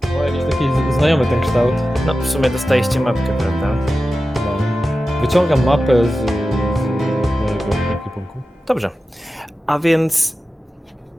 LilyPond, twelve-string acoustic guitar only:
\new Staff \with { instrumentName = "Twelve-string acoustic guitar" } { \time 4/4 \key f \major \tempo 4 = 125 <f a c' f' c''>8 <c' f' c''>8 <c' f' c''>8 <c' f' c''>4 <c' f' c''>8 <a c' f' c''>4 | <c e g c' e' c''>8 <g c' e' c''>8 <g c' e' c''>8 <g c' e' c''>4 <g c' e' c''>8 <g c' e' c''>4 | <d a d' f' a'>8 <d' f' a'>8 <a d' f' a'>8 <d' f' a'>4 <d' f' a'>8 <a d' f' a'>8 <c e g c' e' c''>8~ | <c e g c' e' c''>8 <g c' e' c''>8 <g c' e' c''>8 <g c' e' c''>4 <g c' e' c''>8 <g c' e' c''>4 |
<f a c' f' c''>8 r2. r8 | }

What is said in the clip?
O, jakiś taki z- znajomy ten kształt. No, w sumie dostaliście mapkę, prawda? No. Wyciągam mapę z, z mojego ekwipunku. Dobrze. A więc